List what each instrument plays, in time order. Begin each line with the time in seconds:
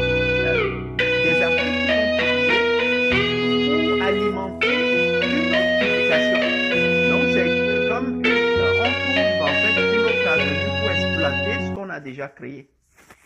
Already playing: upright bass B1, grand piano F#2 F#3 D#4 F#4, lead electric guitar B4
0.07 grand piano D#4
0.38 grand piano F#4
0.68 grand piano F#3
0.98 grand piano D#4, lead electric guitar B4
1.28 upright bass E2, grand piano E3
1.59 grand piano B3, lead electric guitar C#5
1.89 grand piano E4, lead electric guitar D#5
2.19 grand piano B3, lead electric guitar B4
2.50 grand piano E4, lead electric guitar A#4
2.80 grand piano B3, lead electric guitar B4
3.10 upright bass E2, grand piano B2, lead electric guitar G#4
3.42 grand piano B3
3.72 grand piano E4
4.02 grand piano B3
4.33 grand piano E4
4.63 grand piano B3, lead electric guitar B4
4.92 upright bass F2, grand piano F3
5.22 grand piano B3, lead electric guitar C#5
5.53 grand piano F4, lead electric guitar D#5
5.81 grand piano G#4, lead electric guitar B4
6.12 grand piano B3, lead electric guitar D#5
6.36 lead electric guitar D#5
6.42 grand piano F4, lead electric guitar C#5
6.72 upright bass F2, grand piano F3, lead electric guitar B4
7.04 grand piano B3
7.35 grand piano F4
7.65 grand piano G#4
7.95 grand piano B3
8.25 grand piano F4, lead electric guitar A#4
8.55 upright bass F#2, grand piano F#3
8.85 grand piano C#4, lead electric guitar C#5
9.15 grand piano F#3, lead electric guitar D#5
9.46 grand piano C#4, lead electric guitar C#5
9.76 grand piano F#3, lead electric guitar A#4
10.05 grand piano C#4, lead electric guitar B4
10.36 upright bass F#2, grand piano C#3
10.40 lead electric guitar C#5
10.67 grand piano C#4
10.97 grand piano F#3
11.28 grand piano C#4
11.59 grand piano F#3